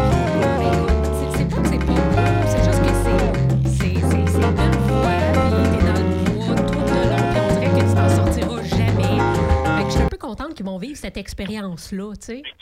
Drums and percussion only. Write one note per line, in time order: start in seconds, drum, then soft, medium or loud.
0.12 high bongo medium
0.12 low bongo medium
0.12 high conga medium
0.12 short guiro medium
0.12 maracas medium
0.27 high conga medium
0.27 high timbale medium
0.27 short guiro medium
0.27 maracas soft
0.42 high bongo medium
0.42 high conga soft
0.42 high timbale medium
0.42 long guiro medium
0.42 maracas medium
0.57 high bongo soft
0.57 high conga soft
0.57 maracas soft
0.73 high bongo medium
0.73 high conga loud
0.73 high timbale medium
0.73 short guiro medium
0.73 maracas medium
0.88 high bongo soft
0.88 high conga soft
0.88 high timbale medium
0.88 short guiro medium
0.88 maracas soft
1.03 high bongo medium
1.03 high conga soft
1.03 long guiro medium
1.03 maracas medium
1.19 high bongo soft
1.19 high conga soft
1.19 maracas soft
1.34 high bongo medium
1.34 low bongo medium
1.34 high conga medium
1.34 high timbale medium
1.34 short guiro medium
1.34 maracas medium
1.49 high conga medium
1.49 short guiro medium
1.49 maracas soft
1.65 high bongo medium
1.65 high conga soft
1.65 high timbale medium
1.65 long guiro medium
1.65 maracas medium
1.81 high bongo soft
1.81 high timbale medium
1.81 maracas soft
1.96 high bongo medium
1.96 high conga medium
1.96 high timbale medium
1.96 short guiro medium
1.96 maracas medium
2.11 high bongo soft
2.11 high conga soft
2.11 short guiro medium
2.11 maracas soft
2.26 high bongo medium
2.26 high conga soft
2.26 low conga medium
2.26 high timbale loud
2.26 long guiro medium
2.26 maracas medium
2.42 high bongo soft
2.42 high conga soft
2.42 high timbale medium
2.42 maracas soft
2.57 high bongo medium
2.57 low bongo medium
2.57 high conga medium
2.57 short guiro medium
2.57 maracas medium
2.72 high conga medium
2.72 high timbale medium
2.72 short guiro medium
2.72 maracas soft
2.88 high bongo medium
2.88 high conga soft
2.88 high timbale medium
2.88 long guiro medium
2.88 maracas medium
3.03 high bongo soft
3.03 high conga soft
3.03 maracas soft
3.19 high bongo medium
3.19 high conga medium
3.19 high timbale loud
3.19 short guiro medium
3.19 maracas medium
3.34 high bongo soft
3.34 high conga soft
3.34 high timbale medium
3.34 short guiro medium
3.34 maracas soft
3.49 high bongo medium
3.49 long guiro medium
3.49 maracas medium
3.65 high bongo medium
3.65 high conga soft
3.65 maracas soft
3.80 low bongo medium
3.80 high conga medium
3.80 high timbale loud
3.80 short guiro medium
3.80 maracas medium
3.95 low bongo loud
3.95 high conga medium
3.95 short guiro medium
3.95 maracas soft
4.11 high bongo medium
4.11 high conga soft
4.11 high timbale medium
4.11 long guiro medium
4.11 maracas medium
4.27 high bongo soft
4.27 high conga soft
4.27 high timbale medium
4.27 maracas soft
4.41 high bongo medium
4.41 high conga medium
4.41 high timbale medium
4.41 short guiro medium
4.41 maracas medium
4.56 high bongo soft
4.56 high conga soft
4.56 short guiro medium
4.56 maracas soft
4.72 high bongo medium
4.72 high conga soft
4.72 low conga medium
4.72 high timbale loud
4.72 long guiro medium
4.72 maracas medium
4.88 high bongo soft
4.88 high conga soft
4.88 high timbale medium
4.88 maracas soft
5.03 high bongo medium
5.03 low bongo medium
5.03 high conga medium
5.03 low timbale medium
5.03 short guiro medium
5.03 maracas medium
5.18 high conga medium
5.18 high timbale medium
5.18 short guiro medium
5.18 maracas soft
5.34 high bongo medium
5.34 high conga soft
5.34 high timbale medium
5.34 long guiro medium
5.34 maracas medium
5.49 high bongo soft
5.49 high conga soft
5.49 maracas soft
5.65 high bongo medium
5.65 high conga medium
5.65 high timbale medium
5.65 short guiro medium
5.65 maracas medium
5.80 high bongo soft
5.80 high conga soft
5.80 high timbale medium
5.80 short guiro medium
5.80 maracas soft
5.95 high bongo medium
5.95 high conga soft
5.95 long guiro medium
5.95 maracas medium
6.11 high bongo soft
6.11 high conga soft
6.11 maracas soft
6.26 high bongo medium
6.26 low bongo medium
6.26 high conga medium
6.26 high timbale medium
6.26 low timbale medium
6.26 short guiro medium
6.26 maracas medium
6.41 short guiro medium
6.41 maracas soft
6.57 high bongo medium
6.57 high timbale medium
6.57 long guiro medium
6.57 maracas medium
6.72 high bongo soft
6.72 high conga soft
6.72 high timbale medium
6.72 maracas soft
6.87 high bongo medium
6.87 high conga medium
6.87 high timbale medium
6.87 short guiro medium
6.87 maracas medium
7.03 high bongo soft
7.03 high conga soft
7.03 short guiro medium
7.03 maracas soft
7.18 high bongo medium
7.18 high conga soft
7.18 low conga medium
7.18 high timbale loud
7.18 long guiro medium
7.18 maracas medium
7.34 high bongo soft
7.34 high conga soft
7.34 high timbale medium
7.34 maracas soft
7.49 high bongo medium
7.49 low bongo medium
7.49 high conga medium
7.49 low timbale medium
7.49 short guiro medium
7.49 maracas medium
7.64 high conga medium
7.64 high timbale medium
7.64 short guiro medium
7.64 maracas soft
7.80 high bongo medium
7.80 high conga soft
7.80 high timbale loud
7.80 long guiro medium
7.80 maracas medium
7.95 high bongo soft
7.95 high conga soft
7.95 maracas soft
8.10 high bongo medium
8.10 high conga medium
8.10 high timbale medium
8.10 short guiro medium
8.10 maracas medium
8.26 high bongo soft
8.26 high conga soft
8.26 high timbale loud
8.26 short guiro medium
8.26 maracas soft
8.41 high bongo medium
8.41 high timbale medium
8.41 long guiro medium
8.41 maracas medium
8.57 high conga soft
8.57 low timbale medium
8.57 maracas soft
8.72 high conga medium
8.72 low timbale loud
8.72 short guiro medium
8.72 maracas medium
8.87 low bongo loud
8.87 high conga medium
8.87 low timbale medium
8.87 short guiro medium
8.87 maracas soft
9.03 cowbell loud
9.03 high conga soft
9.03 low agogo medium
9.03 long guiro medium
9.03 maracas medium
9.18 low agogo loud
9.18 maracas soft
9.34 cowbell medium
9.34 high conga medium
9.34 short guiro medium
9.34 maracas medium
9.49 cowbell medium
9.49 high conga soft
9.49 low agogo loud
9.49 short guiro medium
9.49 maracas soft
9.64 cowbell loud
9.64 high conga soft
9.64 low conga medium
9.64 low agogo loud
9.64 long guiro medium
9.64 maracas medium
9.80 high conga soft
9.80 maracas soft
9.95 cowbell medium
9.95 high conga medium
9.95 low agogo medium
9.95 short guiro medium
9.95 maracas medium